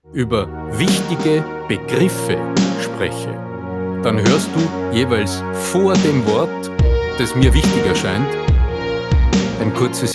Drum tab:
SD |--------o--o----|--------o-------|--------o--o----|--------o--o----|
BD |----------------|----------------|----------------|----------------|

SD |--------o--o----|--------o-------|
BD |o-----o---------|o-----o---------|